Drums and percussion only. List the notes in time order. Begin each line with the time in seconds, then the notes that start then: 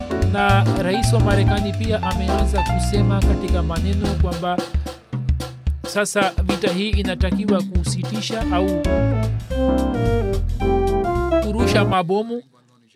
0.11 ride
0.22 ride
0.49 hi-hat pedal, ride
0.66 snare, ride
0.76 ride
1.03 hi-hat pedal, ride
1.20 kick, ride
1.31 snare, ride
1.47 kick
1.57 hi-hat pedal, ride
1.73 ride
1.84 ride
2.11 hi-hat pedal, ride
2.28 snare, ride
2.38 ride
2.55 ride
2.66 hi-hat pedal, ride
2.83 ride
2.94 ride
3.21 hi-hat pedal, ride
3.48 ride
3.76 hi-hat pedal, ride
3.93 ride
4.04 snare
4.20 kick
4.31 snare, hi-hat pedal
4.58 snare
4.74 kick
4.86 snare, hi-hat pedal
5.13 floor tom
5.29 kick
5.40 snare, hi-hat pedal
5.67 kick
5.84 snare
5.94 hi-hat pedal
6.21 snare
6.38 kick
6.49 snare, hi-hat pedal
6.66 snare
6.93 kick
7.04 hi-hat pedal, high tom
7.21 kick
7.32 mid tom
7.48 mid tom
7.59 hi-hat pedal
7.75 kick
7.86 floor tom
8.03 snare
8.14 snare, hi-hat pedal
8.30 snare
8.41 kick, crash
8.68 closed hi-hat
8.84 kick, ride
9.23 cross-stick, closed hi-hat
9.40 open hi-hat
9.50 open hi-hat
9.78 closed hi-hat
9.94 open hi-hat
10.05 open hi-hat
10.33 cross-stick, closed hi-hat
10.49 open hi-hat
10.60 open hi-hat
10.87 closed hi-hat
11.04 open hi-hat
11.15 open hi-hat
11.42 cross-stick, closed hi-hat
11.59 open hi-hat
11.69 open hi-hat